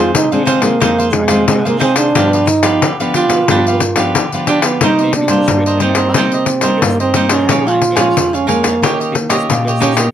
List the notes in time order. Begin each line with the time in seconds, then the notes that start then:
Already playing: F2 D#3 G#3 C4 F4 G#4 C5 F5
0.14 C3 D#4, pandeiro
0.32 D#3 G#3 C4 D4 G#4 C5 F5, pandeiro
0.45 C4 D#4 G#4 C5 F5, pandeiro
0.61 D#3 G#3 A#3 C4 G#4 C5 F5, pandeiro
0.80 F2 D#3 G#3 C4 D#4 G#4 C5 F5, pandeiro
0.98 G#4 C5 F5, pandeiro
1.13 G#3, muted cavaquinho stroke, pandeiro
1.28 D#3 G#3 C4 G#4 C5 F5, pandeiro
1.48 C3 G#3, pandeiro
1.65 D#3 G#3 A#3 C4 G#4 C5 F5, pandeiro
1.79 C4 D#4 G#4 C5 F5, pandeiro
1.96 D4 G#4 C5 F5, pandeiro
2.15 G2 F3 B3 D4 G4 B4 F5, pandeiro
2.33 G4 B4 F5, pandeiro
2.47 D#4, muted cavaquinho stroke, pandeiro
2.62 F3 B3 D4 G4 B4 F5, pandeiro
2.82 D3, pandeiro
3.00 F3 B3 D4 G4 B4 F5, pandeiro
3.14 D4 F4 G4 B4 F5, pandeiro
3.29 F3 B3 D4 G4 B4 F5, pandeiro
3.48 G2 F3 B3 D4 G4 B4 F5, pandeiro
3.67 G4 B4 F5, pandeiro
3.80 muted cavaquinho stroke, pandeiro
3.96 F3 B3 D4 G4 B4 F5, pandeiro
4.15 D3, pandeiro
4.32 F3 B3 D4 G4 B4 F5, pandeiro
4.47 D4 G4 B4 F5, pandeiro
4.62 B3 G4 B4 F5, pandeiro
4.81 C3 G3 A#3 D#4 A#4 C5 D#5, pandeiro
4.99 A#4 C5 D#5, pandeiro
5.13 D4, muted cavaquinho stroke, pandeiro
5.28 G3 A#3 A#4 C5, pandeiro
5.48 G2, pandeiro
5.66 A#4 C5 D#5, pandeiro
5.80 G3 A#3 C4 D#4 A#4 C5 D#5, pandeiro
5.95 A#4 C5 D#5, pandeiro
6.14 C3 G3 A#3 D#4 A#4 C5 D#5, pandeiro
6.32 A#4 C5 D#5, pandeiro
6.46 muted cavaquinho stroke, pandeiro
6.61 G3 A#3 D#4 A#4 C5 D#5, pandeiro
6.82 G2 A#3, pandeiro
7.00 C4 A#4 C5 D#5, pandeiro
7.14 G3 A#3 D#4 A#4 C5 D#5, pandeiro
7.29 C#4 A#4 C5 D#5, pandeiro
7.48 A#2 F3 G#3 C#4 A#4 C#5 F5 G#5, pandeiro
7.67 F4 C#5 F5 G#5, pandeiro
7.82 muted cavaquinho stroke, pandeiro
7.96 F3 G#3 C#4 F4 C#5 F5 G#5, pandeiro
8.16 F2, pandeiro
8.33 C#4 C#5 F5 G#5, pandeiro
8.47 F3 G#3 A#3 C#4 A#4 C#5 F5 G#5, pandeiro
8.63 C#5 F5 G#5, pandeiro
8.82 D#3 A#3 C#4 D#4 G4 C#5 D#5, pandeiro
9.00 G4 C#5 D#5, pandeiro
9.14 muted cavaquinho stroke, pandeiro
9.29 A#3 C#4 G4 C#5 D#5, pandeiro
9.49 A#2, pandeiro
9.67 G4 C#5 D#5, pandeiro
9.80 A#3 C#4 D#4 G4 C#5 D#5, pandeiro
9.96 A#3 G4 C#5 D#5, pandeiro